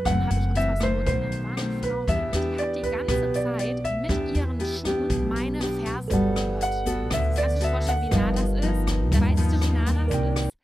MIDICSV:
0, 0, Header, 1, 6, 480
1, 0, Start_track
1, 0, Tempo, 502092
1, 72, Time_signature, 4, 2, 24, 8
1, 10037, End_track
2, 0, Start_track
2, 0, Title_t, "Grand piano"
2, 0, Program_c, 0, 0
2, 58, Note_on_c, 0, 78, 78
2, 543, Note_on_c, 0, 76, 86
2, 561, Note_off_c, 0, 78, 0
2, 795, Note_on_c, 0, 72, 70
2, 796, Note_off_c, 0, 76, 0
2, 1006, Note_off_c, 0, 72, 0
2, 1021, Note_on_c, 0, 72, 69
2, 1752, Note_on_c, 0, 71, 67
2, 1772, Note_off_c, 0, 72, 0
2, 1978, Note_off_c, 0, 71, 0
2, 1996, Note_on_c, 0, 76, 78
2, 2474, Note_on_c, 0, 74, 75
2, 2492, Note_off_c, 0, 76, 0
2, 2709, Note_on_c, 0, 71, 70
2, 2724, Note_off_c, 0, 74, 0
2, 2941, Note_off_c, 0, 71, 0
2, 2955, Note_on_c, 0, 71, 63
2, 3205, Note_off_c, 0, 71, 0
2, 3208, Note_on_c, 0, 74, 71
2, 3424, Note_off_c, 0, 74, 0
2, 3438, Note_on_c, 0, 74, 76
2, 3676, Note_on_c, 0, 76, 75
2, 3687, Note_off_c, 0, 74, 0
2, 5562, Note_off_c, 0, 76, 0
2, 6335, Note_on_c, 0, 78, 74
2, 6775, Note_off_c, 0, 78, 0
2, 6821, Note_on_c, 0, 76, 70
2, 7045, Note_off_c, 0, 76, 0
2, 7054, Note_on_c, 0, 74, 77
2, 7280, Note_off_c, 0, 74, 0
2, 7304, Note_on_c, 0, 76, 70
2, 7525, Note_off_c, 0, 76, 0
2, 7539, Note_on_c, 0, 78, 75
2, 7763, Note_off_c, 0, 78, 0
2, 10037, End_track
3, 0, Start_track
3, 0, Title_t, "Tine electric piano"
3, 0, Program_c, 1, 4
3, 5812, Note_on_c, 1, 69, 50
3, 5829, Note_on_c, 1, 71, 49
3, 5848, Note_on_c, 1, 74, 45
3, 5868, Note_on_c, 1, 78, 59
3, 6017, Control_c, 1, 64, 127
3, 7706, Note_off_c, 1, 69, 0
3, 7715, Note_off_c, 1, 71, 0
3, 7724, Note_off_c, 1, 74, 0
3, 7735, Note_off_c, 1, 78, 0
3, 7739, Note_on_c, 1, 70, 38
3, 7753, Note_on_c, 1, 71, 41
3, 7768, Note_on_c, 1, 75, 39
3, 7774, Control_c, 1, 64, 0
3, 7789, Note_on_c, 1, 77, 52
3, 7953, Control_c, 1, 64, 127
3, 9624, Note_off_c, 1, 70, 0
3, 9631, Note_off_c, 1, 71, 0
3, 9635, Note_on_c, 1, 70, 54
3, 9638, Note_off_c, 1, 75, 0
3, 9649, Note_off_c, 1, 77, 0
3, 9655, Note_on_c, 1, 74, 46
3, 9675, Note_on_c, 1, 63, 44
3, 9685, Control_c, 1, 64, 0
3, 9695, Note_on_c, 1, 79, 64
3, 9844, Control_c, 1, 64, 127
3, 10037, Note_off_c, 1, 63, 0
3, 10037, Note_off_c, 1, 70, 0
3, 10037, Note_off_c, 1, 74, 0
3, 10037, Note_off_c, 1, 79, 0
3, 10037, End_track
4, 0, Start_track
4, 0, Title_t, "Nylon-string guitar"
4, 0, Program_c, 2, 24
4, 60, Note_on_c, 2, 42, 45
4, 63, Note_on_c, 2, 52, 43
4, 69, Note_on_c, 2, 57, 46
4, 69, Note_on_c, 2, 60, 48
4, 510, Note_off_c, 2, 52, 0
4, 511, Note_off_c, 2, 57, 0
4, 514, Note_off_c, 2, 60, 0
4, 526, Note_on_c, 2, 52, 49
4, 534, Note_on_c, 2, 57, 44
4, 537, Note_on_c, 2, 60, 60
4, 682, Note_off_c, 2, 52, 0
4, 684, Note_off_c, 2, 57, 0
4, 687, Note_off_c, 2, 60, 0
4, 764, Note_on_c, 2, 51, 45
4, 771, Note_on_c, 2, 57, 51
4, 1005, Note_off_c, 2, 42, 0
4, 1018, Note_on_c, 2, 47, 45
4, 1463, Note_off_c, 2, 51, 0
4, 1464, Note_off_c, 2, 57, 0
4, 1507, Note_on_c, 2, 51, 48
4, 1512, Note_on_c, 2, 57, 41
4, 1519, Note_on_c, 2, 60, 52
4, 1835, Note_off_c, 2, 51, 0
4, 1837, Note_off_c, 2, 57, 0
4, 1841, Note_off_c, 2, 60, 0
4, 1965, Note_off_c, 2, 47, 0
4, 1993, Note_on_c, 2, 52, 46
4, 1993, Note_on_c, 2, 59, 46
4, 1999, Note_on_c, 2, 62, 45
4, 2003, Note_on_c, 2, 67, 46
4, 2196, Note_off_c, 2, 59, 0
4, 2200, Note_off_c, 2, 62, 0
4, 2202, Note_off_c, 2, 67, 0
4, 2238, Note_on_c, 2, 59, 51
4, 2242, Note_on_c, 2, 62, 47
4, 2245, Note_on_c, 2, 67, 57
4, 2922, Note_off_c, 2, 59, 0
4, 2922, Note_off_c, 2, 62, 0
4, 2923, Note_off_c, 2, 67, 0
4, 2933, Note_off_c, 2, 52, 0
4, 2951, Note_on_c, 2, 47, 49
4, 2955, Note_on_c, 2, 59, 44
4, 2960, Note_on_c, 2, 62, 47
4, 2966, Note_on_c, 2, 67, 49
4, 3604, Note_off_c, 2, 59, 0
4, 3606, Note_off_c, 2, 62, 0
4, 3609, Note_off_c, 2, 67, 0
4, 3894, Note_off_c, 2, 47, 0
4, 3908, Note_on_c, 2, 59, 42
4, 3909, Note_on_c, 2, 52, 48
4, 3918, Note_on_c, 2, 62, 51
4, 3918, Note_on_c, 2, 67, 47
4, 4224, Note_off_c, 2, 59, 0
4, 4228, Note_off_c, 2, 67, 0
4, 4229, Note_off_c, 2, 62, 0
4, 4392, Note_on_c, 2, 59, 54
4, 4397, Note_on_c, 2, 62, 49
4, 4404, Note_on_c, 2, 67, 58
4, 4539, Note_off_c, 2, 59, 0
4, 4540, Note_off_c, 2, 62, 0
4, 4545, Note_off_c, 2, 67, 0
4, 4642, Note_on_c, 2, 59, 47
4, 4651, Note_on_c, 2, 62, 53
4, 4652, Note_on_c, 2, 67, 59
4, 4853, Note_off_c, 2, 52, 0
4, 4886, Note_on_c, 2, 47, 44
4, 5325, Note_off_c, 2, 59, 0
4, 5329, Note_off_c, 2, 67, 0
4, 5330, Note_off_c, 2, 62, 0
4, 5371, Note_on_c, 2, 59, 39
4, 5377, Note_on_c, 2, 67, 54
4, 5379, Note_on_c, 2, 62, 43
4, 5690, Note_off_c, 2, 59, 0
4, 5692, Note_off_c, 2, 67, 0
4, 5694, Note_off_c, 2, 62, 0
4, 5821, Note_off_c, 2, 47, 0
4, 5852, Note_on_c, 2, 55, 47
4, 5859, Note_on_c, 2, 59, 49
4, 5860, Note_on_c, 2, 66, 48
4, 5860, Note_on_c, 2, 69, 47
4, 6530, Note_off_c, 2, 66, 0
4, 6531, Note_off_c, 2, 59, 0
4, 6533, Note_off_c, 2, 69, 0
4, 6555, Note_on_c, 2, 59, 56
4, 6564, Note_on_c, 2, 66, 49
4, 6568, Note_on_c, 2, 69, 64
4, 6784, Note_off_c, 2, 55, 0
4, 6793, Note_on_c, 2, 50, 52
4, 7239, Note_off_c, 2, 59, 0
4, 7244, Note_off_c, 2, 66, 0
4, 7246, Note_off_c, 2, 69, 0
4, 7269, Note_on_c, 2, 59, 53
4, 7276, Note_on_c, 2, 66, 46
4, 7283, Note_on_c, 2, 69, 56
4, 7597, Note_off_c, 2, 59, 0
4, 7601, Note_off_c, 2, 66, 0
4, 7604, Note_off_c, 2, 69, 0
4, 7732, Note_off_c, 2, 50, 0
4, 7759, Note_on_c, 2, 43, 50
4, 7760, Note_on_c, 2, 53, 47
4, 7762, Note_on_c, 2, 59, 49
4, 7769, Note_on_c, 2, 63, 58
4, 8068, Note_off_c, 2, 53, 0
4, 8070, Note_off_c, 2, 59, 0
4, 8072, Note_off_c, 2, 63, 0
4, 8239, Note_on_c, 2, 53, 54
4, 8246, Note_on_c, 2, 59, 54
4, 8251, Note_on_c, 2, 63, 65
4, 8693, Note_off_c, 2, 43, 0
4, 8730, Note_on_c, 2, 43, 49
4, 8918, Note_off_c, 2, 53, 0
4, 8922, Note_off_c, 2, 59, 0
4, 8923, Note_off_c, 2, 63, 0
4, 8958, Note_on_c, 2, 53, 59
4, 8965, Note_on_c, 2, 59, 61
4, 8968, Note_on_c, 2, 63, 70
4, 9398, Note_off_c, 2, 53, 0
4, 9398, Note_off_c, 2, 59, 0
4, 9402, Note_off_c, 2, 63, 0
4, 9426, Note_on_c, 2, 51, 54
4, 9430, Note_on_c, 2, 58, 57
4, 9435, Note_on_c, 2, 62, 64
4, 9655, Note_off_c, 2, 43, 0
4, 9671, Note_on_c, 2, 48, 54
4, 10037, Note_off_c, 2, 48, 0
4, 10037, Note_off_c, 2, 51, 0
4, 10037, Note_off_c, 2, 58, 0
4, 10037, Note_off_c, 2, 62, 0
4, 10037, End_track
5, 0, Start_track
5, 0, Title_t, "Upright bass"
5, 0, Program_c, 3, 32
5, 55, Note_on_c, 3, 30, 84
5, 287, Note_off_c, 3, 30, 0
5, 293, Note_on_c, 3, 30, 73
5, 986, Note_off_c, 3, 30, 0
5, 1016, Note_on_c, 3, 35, 86
5, 1950, Note_off_c, 3, 35, 0
5, 1982, Note_on_c, 3, 40, 96
5, 2213, Note_off_c, 3, 40, 0
5, 2226, Note_on_c, 3, 40, 76
5, 2915, Note_off_c, 3, 40, 0
5, 2948, Note_on_c, 3, 35, 79
5, 3878, Note_off_c, 3, 35, 0
5, 3908, Note_on_c, 3, 40, 84
5, 4138, Note_off_c, 3, 40, 0
5, 4157, Note_on_c, 3, 40, 76
5, 4842, Note_off_c, 3, 40, 0
5, 4871, Note_on_c, 3, 35, 81
5, 5799, Note_off_c, 3, 35, 0
5, 5830, Note_on_c, 3, 31, 87
5, 6797, Note_off_c, 3, 31, 0
5, 6797, Note_on_c, 3, 38, 90
5, 7719, Note_off_c, 3, 38, 0
5, 7754, Note_on_c, 3, 31, 87
5, 8717, Note_off_c, 3, 31, 0
5, 8717, Note_on_c, 3, 39, 88
5, 9634, Note_off_c, 3, 39, 0
5, 9660, Note_on_c, 3, 36, 78
5, 10037, Note_off_c, 3, 36, 0
5, 10037, End_track
6, 0, Start_track
6, 0, Title_t, "Drums"
6, 49, Note_on_c, 9, 37, 42
6, 49, Note_on_c, 9, 42, 45
6, 53, Note_on_c, 9, 36, 44
6, 145, Note_off_c, 9, 37, 0
6, 145, Note_off_c, 9, 42, 0
6, 149, Note_off_c, 9, 36, 0
6, 291, Note_on_c, 9, 42, 43
6, 387, Note_off_c, 9, 42, 0
6, 528, Note_on_c, 9, 42, 39
6, 623, Note_off_c, 9, 42, 0
6, 768, Note_on_c, 9, 37, 50
6, 768, Note_on_c, 9, 42, 36
6, 776, Note_on_c, 9, 36, 21
6, 863, Note_off_c, 9, 37, 0
6, 863, Note_off_c, 9, 42, 0
6, 871, Note_off_c, 9, 36, 0
6, 1015, Note_on_c, 9, 42, 50
6, 1018, Note_on_c, 9, 36, 52
6, 1111, Note_off_c, 9, 42, 0
6, 1114, Note_off_c, 9, 36, 0
6, 1258, Note_on_c, 9, 42, 34
6, 1353, Note_off_c, 9, 42, 0
6, 1501, Note_on_c, 9, 37, 57
6, 1501, Note_on_c, 9, 42, 41
6, 1597, Note_off_c, 9, 37, 0
6, 1597, Note_off_c, 9, 42, 0
6, 1743, Note_on_c, 9, 36, 17
6, 1743, Note_on_c, 9, 42, 34
6, 1839, Note_off_c, 9, 36, 0
6, 1839, Note_off_c, 9, 42, 0
6, 1985, Note_on_c, 9, 42, 42
6, 1986, Note_on_c, 9, 36, 44
6, 2081, Note_off_c, 9, 36, 0
6, 2081, Note_off_c, 9, 42, 0
6, 2225, Note_on_c, 9, 37, 53
6, 2225, Note_on_c, 9, 42, 40
6, 2321, Note_off_c, 9, 37, 0
6, 2321, Note_off_c, 9, 42, 0
6, 2467, Note_on_c, 9, 42, 36
6, 2562, Note_off_c, 9, 42, 0
6, 2707, Note_on_c, 9, 36, 22
6, 2708, Note_on_c, 9, 42, 35
6, 2803, Note_off_c, 9, 36, 0
6, 2804, Note_off_c, 9, 42, 0
6, 2947, Note_on_c, 9, 37, 51
6, 2947, Note_on_c, 9, 42, 52
6, 2949, Note_on_c, 9, 36, 49
6, 3043, Note_off_c, 9, 37, 0
6, 3043, Note_off_c, 9, 42, 0
6, 3044, Note_off_c, 9, 36, 0
6, 3192, Note_on_c, 9, 42, 35
6, 3288, Note_off_c, 9, 42, 0
6, 3431, Note_on_c, 9, 42, 42
6, 3527, Note_off_c, 9, 42, 0
6, 3671, Note_on_c, 9, 36, 17
6, 3677, Note_on_c, 9, 42, 34
6, 3767, Note_off_c, 9, 36, 0
6, 3773, Note_off_c, 9, 42, 0
6, 3910, Note_on_c, 9, 37, 47
6, 3910, Note_on_c, 9, 42, 42
6, 3912, Note_on_c, 9, 36, 44
6, 4006, Note_off_c, 9, 37, 0
6, 4006, Note_off_c, 9, 42, 0
6, 4007, Note_off_c, 9, 36, 0
6, 4154, Note_on_c, 9, 42, 39
6, 4250, Note_off_c, 9, 42, 0
6, 4394, Note_on_c, 9, 42, 38
6, 4490, Note_off_c, 9, 42, 0
6, 4634, Note_on_c, 9, 36, 19
6, 4636, Note_on_c, 9, 37, 49
6, 4636, Note_on_c, 9, 42, 38
6, 4729, Note_off_c, 9, 36, 0
6, 4732, Note_off_c, 9, 37, 0
6, 4732, Note_off_c, 9, 42, 0
6, 4873, Note_on_c, 9, 42, 49
6, 4874, Note_on_c, 9, 36, 52
6, 4969, Note_off_c, 9, 42, 0
6, 4970, Note_off_c, 9, 36, 0
6, 5122, Note_on_c, 9, 42, 33
6, 5218, Note_off_c, 9, 42, 0
6, 5360, Note_on_c, 9, 37, 54
6, 5360, Note_on_c, 9, 42, 41
6, 5456, Note_off_c, 9, 37, 0
6, 5456, Note_off_c, 9, 42, 0
6, 5596, Note_on_c, 9, 36, 19
6, 5598, Note_on_c, 9, 42, 36
6, 5692, Note_off_c, 9, 36, 0
6, 5694, Note_off_c, 9, 42, 0
6, 5834, Note_on_c, 9, 42, 44
6, 5836, Note_on_c, 9, 36, 48
6, 5843, Note_on_c, 9, 82, 65
6, 5929, Note_off_c, 9, 42, 0
6, 5932, Note_off_c, 9, 36, 0
6, 5938, Note_off_c, 9, 82, 0
6, 6081, Note_on_c, 9, 37, 57
6, 6081, Note_on_c, 9, 42, 42
6, 6082, Note_on_c, 9, 82, 29
6, 6176, Note_off_c, 9, 37, 0
6, 6176, Note_off_c, 9, 42, 0
6, 6178, Note_off_c, 9, 82, 0
6, 6317, Note_on_c, 9, 42, 39
6, 6324, Note_on_c, 9, 82, 52
6, 6412, Note_off_c, 9, 42, 0
6, 6420, Note_off_c, 9, 82, 0
6, 6557, Note_on_c, 9, 36, 22
6, 6560, Note_on_c, 9, 42, 37
6, 6563, Note_on_c, 9, 82, 66
6, 6653, Note_off_c, 9, 36, 0
6, 6655, Note_off_c, 9, 42, 0
6, 6659, Note_off_c, 9, 82, 0
6, 6793, Note_on_c, 9, 37, 62
6, 6793, Note_on_c, 9, 42, 50
6, 6797, Note_on_c, 9, 36, 54
6, 6811, Note_on_c, 9, 82, 57
6, 6888, Note_off_c, 9, 37, 0
6, 6888, Note_off_c, 9, 42, 0
6, 6893, Note_off_c, 9, 36, 0
6, 6907, Note_off_c, 9, 82, 0
6, 7033, Note_on_c, 9, 42, 42
6, 7048, Note_on_c, 9, 82, 25
6, 7129, Note_off_c, 9, 42, 0
6, 7143, Note_off_c, 9, 82, 0
6, 7272, Note_on_c, 9, 42, 47
6, 7367, Note_off_c, 9, 42, 0
6, 7517, Note_on_c, 9, 36, 20
6, 7517, Note_on_c, 9, 42, 40
6, 7520, Note_on_c, 9, 82, 62
6, 7613, Note_off_c, 9, 36, 0
6, 7613, Note_off_c, 9, 42, 0
6, 7616, Note_off_c, 9, 82, 0
6, 7756, Note_on_c, 9, 37, 46
6, 7756, Note_on_c, 9, 42, 48
6, 7757, Note_on_c, 9, 36, 48
6, 7759, Note_on_c, 9, 82, 64
6, 7852, Note_off_c, 9, 37, 0
6, 7852, Note_off_c, 9, 42, 0
6, 7853, Note_off_c, 9, 36, 0
6, 7855, Note_off_c, 9, 82, 0
6, 7993, Note_on_c, 9, 42, 47
6, 8003, Note_on_c, 9, 82, 29
6, 8088, Note_off_c, 9, 42, 0
6, 8099, Note_off_c, 9, 82, 0
6, 8240, Note_on_c, 9, 42, 42
6, 8335, Note_off_c, 9, 42, 0
6, 8477, Note_on_c, 9, 36, 22
6, 8481, Note_on_c, 9, 37, 60
6, 8481, Note_on_c, 9, 42, 44
6, 8484, Note_on_c, 9, 82, 59
6, 8573, Note_off_c, 9, 36, 0
6, 8577, Note_off_c, 9, 37, 0
6, 8577, Note_off_c, 9, 42, 0
6, 8579, Note_off_c, 9, 82, 0
6, 8717, Note_on_c, 9, 36, 60
6, 8720, Note_on_c, 9, 42, 54
6, 8722, Note_on_c, 9, 82, 53
6, 8812, Note_off_c, 9, 36, 0
6, 8815, Note_off_c, 9, 42, 0
6, 8817, Note_off_c, 9, 82, 0
6, 8956, Note_on_c, 9, 82, 25
6, 8958, Note_on_c, 9, 42, 40
6, 9052, Note_off_c, 9, 82, 0
6, 9053, Note_off_c, 9, 42, 0
6, 9191, Note_on_c, 9, 37, 63
6, 9191, Note_on_c, 9, 42, 43
6, 9194, Note_on_c, 9, 82, 54
6, 9287, Note_off_c, 9, 37, 0
6, 9287, Note_off_c, 9, 42, 0
6, 9290, Note_off_c, 9, 82, 0
6, 9429, Note_on_c, 9, 42, 36
6, 9430, Note_on_c, 9, 36, 22
6, 9432, Note_on_c, 9, 82, 60
6, 9525, Note_off_c, 9, 36, 0
6, 9525, Note_off_c, 9, 42, 0
6, 9527, Note_off_c, 9, 82, 0
6, 9665, Note_on_c, 9, 42, 44
6, 9667, Note_on_c, 9, 36, 53
6, 9668, Note_on_c, 9, 82, 62
6, 9760, Note_off_c, 9, 42, 0
6, 9762, Note_off_c, 9, 36, 0
6, 9764, Note_off_c, 9, 82, 0
6, 9904, Note_on_c, 9, 37, 62
6, 9904, Note_on_c, 9, 42, 41
6, 9911, Note_on_c, 9, 82, 28
6, 10000, Note_off_c, 9, 37, 0
6, 10000, Note_off_c, 9, 42, 0
6, 10006, Note_off_c, 9, 82, 0
6, 10037, End_track
0, 0, End_of_file